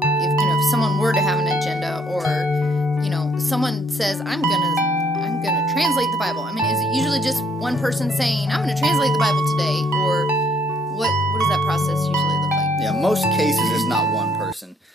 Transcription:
0.00 2.24 D3 medium
0.00 2.61 B3 soft
0.00 0.77 F#4 soft
0.00 0.41 A5 medium
0.38 3.74 A3 soft
0.38 1.16 B5 medium
0.77 1.88 F#4 soft
1.14 3.33 A4 soft
1.14 1.52 A5 medium
1.51 2.20 F#5 medium
1.88 3.33 F#4 soft
2.25 4.47 D3 medium
2.25 3.29 F#5 medium
2.61 4.80 B3 soft
2.97 4.07 D4 medium
3.33 5.21 F#4 soft
4.07 6.87 D4 soft
4.43 6.65 E3 medium
4.43 4.80 B5 medium
4.77 7.91 B3 soft
4.77 5.52 G5 medium
5.15 6.25 G4 medium
5.48 5.87 A5 medium
5.53 7.58 B4 soft
5.85 6.61 B5 medium
6.25 8.53 G4 soft
6.59 7.76 A2 medium
6.59 7.67 A5 medium
6.99 7.76 E3 soft
7.35 8.46 A3 soft
7.73 8.88 C#3 soft
7.73 9.58 D5 medium
8.09 9.81 E5 medium
8.46 9.20 A3 soft
8.46 10.08 F#5 medium
8.83 11.11 D3 medium
8.83 9.21 B5 medium
9.20 12.54 A3 soft
9.20 9.90 C#6 medium
9.57 10.68 F#4 soft
9.92 12.13 A4 soft
9.92 10.09 B5 medium
10.29 11.07 A5 medium
10.69 11.12 F#4 soft
11.04 13.28 G2 medium
11.04 11.43 B5 medium
11.40 13.28 D3 soft
11.40 12.16 C#6 medium
11.81 12.88 F#3 soft
12.14 14.53 B3 soft
12.14 12.52 B5 medium
12.51 13.26 G5 medium
12.89 13.28 F#3 medium
13.23 14.53 A2 medium
13.23 13.60 A5 medium
13.58 14.53 E3 soft
13.58 13.96 B5 medium
13.95 14.53 C#4 medium
13.95 14.53 A5 medium
14.32 14.53 E4 soft

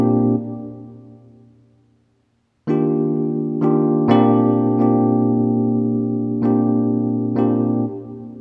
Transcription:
0.00 0.36 A#2 medium
0.00 0.35 A#3 medium
0.00 0.35 C4 medium
0.00 0.36 D4 medium
0.00 0.35 G4 medium
2.67 3.28 D#3 medium
2.67 3.28 A#3 medium
2.67 3.29 D4 medium
2.67 3.29 F4 medium
2.67 3.29 G4 medium
3.61 3.92 D#3 medium
3.61 3.92 A#3 medium
3.61 3.92 D4 medium
3.61 3.93 F4 medium
3.61 3.93 G4 loud
4.08 4.53 A#2 loud
4.08 4.54 A#3 loud
4.08 4.54 C4 loud
4.08 4.55 D4 loud
4.08 4.55 G4 loud
4.79 5.84 A#2 medium
4.79 5.85 A#3 medium
4.79 5.85 C4 medium
4.79 5.85 D4 medium
4.79 5.86 G4 medium
6.42 7.03 A#2 medium
6.42 7.03 A#3 medium
6.42 7.04 C4 medium
6.42 7.04 D4 medium
6.42 7.05 G4 medium
7.36 7.83 A#2 medium
7.36 7.83 A#3 medium
7.36 7.84 C4 medium
7.36 7.84 D4 medium
7.36 7.85 G4 medium

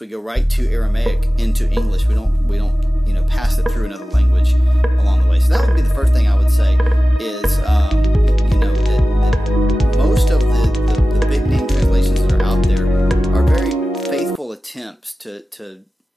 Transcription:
0.35 2.02 D#1 medium
0.35 14.36 D#4 medium
0.35 14.36 D#5 medium
1.06 cross-stick loud
1.77 cross-stick loud
2.01 2.17 A#1 medium
2.24 3.37 D#1 medium
3.42 3.84 D#1 medium
3.66 cross-stick loud
4.13 5.80 B1 medium
4.84 cross-stick loud
5.55 cross-stick loud
5.59 cross-stick medium
5.63 cross-stick medium
5.68 cross-stick medium
5.71 cross-stick soft
5.75 5.95 F#1 medium
5.75 cross-stick soft
6.02 7.15 B1 medium
6.80 cross-stick medium
6.86 cross-stick medium
6.91 cross-stick medium
7.44 7.61 F#1 loud
7.44 cross-stick loud
7.68 7.84 C#2 medium
7.91 9.58 G#1 medium
7.91 11.69 G#3 medium
7.91 8.04 D#4 loud
7.91 closed hi-hat medium
8.04 12.54 D#4 medium
8.04 8.14 F#4 medium
8.04 closed hi-hat soft
8.15 8.23 G#4 loud
8.15 kick medium
8.28 8.38 B4 medium
8.28 11.69 B4 medium
8.28 closed hi-hat soft
8.38 8.47 D#4 loud
8.38 closed hi-hat medium
8.51 11.69 F#4 medium
8.51 8.58 B4 loud
8.51 kick loud
8.51 closed hi-hat soft
8.62 8.70 D#4 medium
8.62 cross-stick loud
8.75 8.82 F#4 medium
8.75 closed hi-hat soft
8.78 closed hi-hat soft
8.80 closed hi-hat soft
8.83 closed hi-hat soft
8.86 8.91 G#4 medium
8.86 closed hi-hat medium
8.96 9.05 B4 medium
8.96 kick medium
8.96 closed hi-hat soft
9.09 9.22 D#4 medium
9.22 9.29 F#4 loud
9.33 9.38 G#4 medium
9.33 kick loud
9.33 cross-stick loud
9.33 closed hi-hat medium
9.46 9.53 B4 medium
9.46 closed hi-hat soft
9.57 9.73 F#1 medium
9.57 9.69 D#4 medium
9.70 9.80 F#4 medium
9.70 closed hi-hat soft
9.80 10.93 G#1 medium
9.80 9.88 G#4 loud
9.80 kick medium
9.80 closed hi-hat medium
9.93 10.03 B4 medium
9.93 closed hi-hat soft
10.04 10.12 D#4 loud
10.17 10.24 B4 loud
10.17 kick loud
10.17 closed hi-hat soft
10.27 10.36 D#4 medium
10.27 closed hi-hat medium
10.41 10.47 F#4 medium
10.41 closed hi-hat soft
10.51 10.56 G#4 medium
10.64 10.71 B4 medium
10.64 kick loud
10.64 closed hi-hat soft
10.75 10.87 D#4 medium
10.75 closed hi-hat medium
10.88 10.94 F#4 loud
10.88 closed hi-hat soft
10.90 closed hi-hat soft
10.95 11.40 G#1 medium
10.95 11.03 G#4 medium
10.95 kick loud
10.95 closed hi-hat soft
11.12 11.18 B4 medium
11.22 11.34 D#4 medium
11.22 cross-stick loud
11.22 closed hi-hat medium
11.35 11.45 F#4 medium
11.35 closed hi-hat soft
11.45 11.54 G#4 medium
11.45 kick soft
11.49 kick medium
11.52 kick medium
11.55 11.69 B4 medium
11.55 kick medium
11.55 closed hi-hat soft
11.69 13.36 F#1 medium
11.69 14.36 F#3 medium
11.69 11.77 C#4 loud
11.69 closed hi-hat medium
11.72 closed hi-hat medium
11.74 closed hi-hat soft
11.77 closed hi-hat soft
11.80 11.89 A#4 loud
11.80 closed hi-hat soft
11.82 kick loud
11.82 closed hi-hat soft
11.87 14.36 F4 medium
11.93 12.01 C#4 medium
12.00 14.36 C#4 medium
12.06 12.12 F4 medium
12.06 closed hi-hat soft
12.16 12.21 F#4 medium
12.16 closed hi-hat medium
12.30 12.36 A#4 medium
12.30 kick medium
12.30 closed hi-hat soft
12.34 14.36 A#4 medium
12.40 12.52 C#4 medium
12.40 cross-stick loud
12.53 12.60 F4 medium
12.64 12.69 F#4 medium
12.64 kick loud
12.64 closed hi-hat medium
12.77 12.83 A#4 medium
12.77 closed hi-hat soft
12.87 13.00 C#4 loud
13.00 13.10 F4 medium
13.11 13.19 F#4 medium
13.11 kick medium
13.11 cross-stick loud
13.11 closed hi-hat medium
13.24 13.34 A#4 medium
13.24 closed hi-hat soft
13.34 13.51 C#2 medium
13.34 13.43 C#4 loud
13.48 13.54 A#4 loud
13.48 kick loud
13.48 closed hi-hat soft
13.50 closed hi-hat soft
13.55 13.66 C#4 medium
13.55 closed hi-hat soft
13.58 closed hi-hat medium
13.62 closed hi-hat soft
13.66 closed hi-hat soft
13.71 13.78 F4 medium
13.71 closed hi-hat soft
13.82 13.87 F#4 medium
13.95 14.01 A#4 medium
13.95 closed hi-hat soft
13.98 closed hi-hat soft
14.00 closed hi-hat soft
14.03 14.18 C#4 medium
14.03 closed hi-hat soft
14.05 closed hi-hat medium
14.19 14.25 F4 loud
14.19 closed hi-hat soft
14.29 14.34 F#4 medium

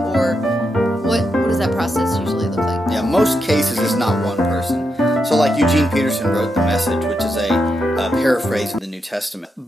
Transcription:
0.00 0.11 F2 medium
0.00 0.12 D4 medium
0.00 0.70 A4 medium
0.14 0.28 G2 medium
0.14 0.72 C4 medium
0.14 0.33 E5 medium
0.28 0.43 A2 medium
0.43 0.58 A#2 medium
0.43 0.62 D5 medium
0.59 0.74 A2 medium
0.75 0.93 G2 medium
0.75 0.93 A#3 medium
0.75 1.32 G4 medium
0.75 0.93 A#4 medium
1.04 1.19 F2 medium
1.04 1.22 A#3 medium
1.04 1.23 D5 medium
1.18 1.33 G2 medium
1.34 1.49 E2 medium
1.34 1.93 C4 medium
1.34 1.93 G4 medium
1.34 1.53 C5 medium
1.48 1.64 F2 medium
1.64 1.79 G2 medium
1.64 1.83 A#4 medium
1.80 1.95 E2 medium
1.96 2.10 F2 medium
1.96 3.13 C4 medium
1.96 2.14 A4 medium
2.11 2.25 G2 medium
2.26 2.41 A2 medium
2.26 2.45 G4 medium
2.41 2.56 G2 medium
2.57 2.76 F2 medium
2.57 3.15 F4 medium
2.57 3.16 A4 medium
2.86 3.01 E2 medium
3.02 3.16 D2 medium
3.17 3.36 C3 medium
3.17 3.76 E4 medium
3.17 3.36 E5 medium
3.49 3.67 G2 medium
3.49 3.67 D5 medium
3.77 3.96 A2 medium
3.77 4.36 E4 medium
3.77 3.92 C5 medium
3.92 4.07 B4 medium
4.07 4.26 G2 medium
4.07 4.22 A4 medium
4.23 4.37 B4 medium
4.38 4.57 F2 medium
4.38 4.97 F4 medium
4.38 4.98 C5 medium
4.69 4.88 C3 medium
4.99 5.18 B2 medium
4.99 6.19 D4 medium
4.99 5.14 D5 medium
5.16 5.30 E5 medium
5.31 5.50 A2 medium
5.31 5.46 F5 medium
5.46 5.60 E5 medium
5.62 5.80 F2 loud
5.62 5.81 D5 medium
5.92 6.11 A2 medium
5.92 6.07 C5 medium
6.08 6.23 D5 medium
6.24 6.43 G2 medium
6.24 6.43 E4 medium
6.24 6.39 B4 medium
6.40 6.54 C5 medium
6.56 6.75 F2 medium
6.56 6.75 F4 medium
6.56 6.70 D5 medium
6.72 6.86 B4 medium
6.87 7.06 E2 medium
6.87 7.47 G4 medium
6.87 7.01 C5 medium
7.03 7.17 D5 medium
7.18 7.38 D2 medium
7.18 7.33 E5 medium
7.34 7.48 D5 medium
7.50 8.10 E2 medium
7.50 7.69 E4 medium
7.50 7.69 C5 medium
7.81 8.00 G4 medium
7.81 7.95 B4 medium
7.96 8.11 A4 medium
8.12 8.31 C3 medium
8.12 8.27 E4 medium
8.12 8.78 C5 medium
8.28 8.42 F4 medium
8.43 8.62 G2 medium
8.43 8.58 G4 medium
8.59 8.74 F4 soft
8.74 8.78 A2 medium
8.74 8.78 E4 medium

